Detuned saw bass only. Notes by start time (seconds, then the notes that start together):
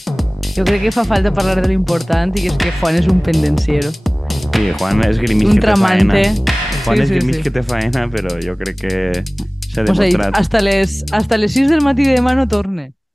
0.19 G1
0.56 G1
0.80 G1
1.04 G1
1.40 G1
1.77 F1
2.13 G1
2.49 G1
2.73 G1
2.97 D2
3.34 D2
3.70 C2
4.06 D2
4.43 D2
4.67 D2
4.91 F1
5.27 F1
5.63 C2
6.00 F1
6.36 C2
6.60 F1
6.84 F1
6.96 G1
10.84 D2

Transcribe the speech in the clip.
Jo crec que fa falta parlar de lo important i que és que Juan és un pendenciero. Sí, Juan Esgrimís un que tramante. faena. Juan sí, Esgrimís sí, sí. que té faena, però jo crec que s'ha O sigui, demostrat... hasta les, hasta les 6 del matí de demà no torne.